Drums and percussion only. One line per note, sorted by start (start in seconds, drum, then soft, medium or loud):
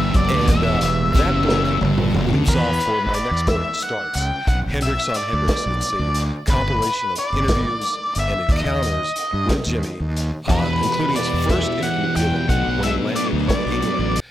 0.14 kick loud
0.14 closed hi-hat medium
0.48 kick loud
0.48 closed hi-hat medium
0.81 closed hi-hat medium
1.15 kick loud
1.15 closed hi-hat medium
1.49 snare medium
1.81 mid tom medium
1.98 mid tom medium
2.15 floor tom loud
2.48 kick medium
2.48 crash medium
2.80 closed hi-hat medium
3.14 closed hi-hat medium
3.47 kick medium
3.47 snare loud
3.47 closed hi-hat medium
3.80 closed hi-hat medium
4.14 closed hi-hat medium
4.47 kick medium
4.47 closed hi-hat medium
4.81 closed hi-hat medium
5.14 closed hi-hat medium
5.48 kick medium
5.48 snare loud
5.48 closed hi-hat medium
5.81 closed hi-hat medium
6.14 closed hi-hat medium
6.47 kick medium
6.47 closed hi-hat medium
6.82 closed hi-hat medium
7.15 closed hi-hat medium
7.48 kick medium
7.48 snare medium
7.48 closed hi-hat medium
7.81 closed hi-hat medium
8.15 closed hi-hat medium
8.49 kick loud
8.49 closed hi-hat medium
8.83 closed hi-hat medium
9.16 closed hi-hat medium
9.49 kick medium
9.49 snare loud
9.49 closed hi-hat medium
9.83 closed hi-hat medium
10.16 closed hi-hat medium
10.49 kick medium
10.49 closed hi-hat medium
10.83 closed hi-hat medium
11.16 closed hi-hat medium
11.49 kick medium
11.49 snare loud
11.49 closed hi-hat medium
11.82 closed hi-hat medium
12.16 closed hi-hat medium
12.49 kick medium
12.49 closed hi-hat medium
12.83 closed hi-hat medium
13.16 closed hi-hat medium
13.49 kick medium
13.49 snare loud
13.49 closed hi-hat medium
13.82 closed hi-hat medium
14.16 closed hi-hat medium